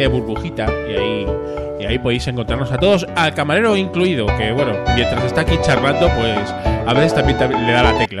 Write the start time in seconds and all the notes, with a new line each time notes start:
Already playing: A2
0.05 C#4 E4 A4, bombo low
0.36 bombo rim, bombo low
0.66 D3 A4 D5, bombo low
0.96 F#4 B4, bombo low
1.26 D4 F#4 A4, bombo low
1.57 bombo rim, bombo low
1.87 B2, bombo low
2.18 bombo low
2.48 D4 F#4 B4, bombo low
2.78 bombo rim, bombo low
3.08 F#2
3.68 D4 F#4 B4
4.28 B2 B4 D5 F#5, bombo low
4.42 D5 F#5
4.57 B3 D4 F#4 B4 D5 F#5
4.73 B4 D5 F#5
4.86 F#2 B4 D5 F#5, bombo low
5.01 D5 E5 F#5
5.16 B3 D4 F#4 B4 D5 F#5, bombo rim
5.32 B4 D5 F#5
5.46 F#2 B4 D5 F#5, bombo low
5.53 B4
5.61 D5 F#5
5.76 B3 D4 F#4 B4 D5 F#5, bombo rim
5.91 B4 D5 E5 F#5
6.06 F#2 B4 D5 F#5, bombo low
6.21 D5 F#5
6.35 B3 D4 F#4 B4 D5 F#5, bombo rim
6.50 D5 F#5
6.64 A2 E4 A4 C#5 E5 A5, bombo low
6.80 E4 A4 A5
6.93 A3 C#4 E4 A4 C#5 E5 A5, bombo rim
7.10 E4 A4 C#5 E5 F#5 A5
7.24 E2 E4 A4 E5 A5, bombo low
7.39 E4 A4 A5
7.52 A3 C#4 E4 A4 E5 A5, bombo rim
7.68 E4 A4 A5
7.83 E2 E4 A4 C#5 E5 A5 B5, bombo low
7.97 E4 A4 A5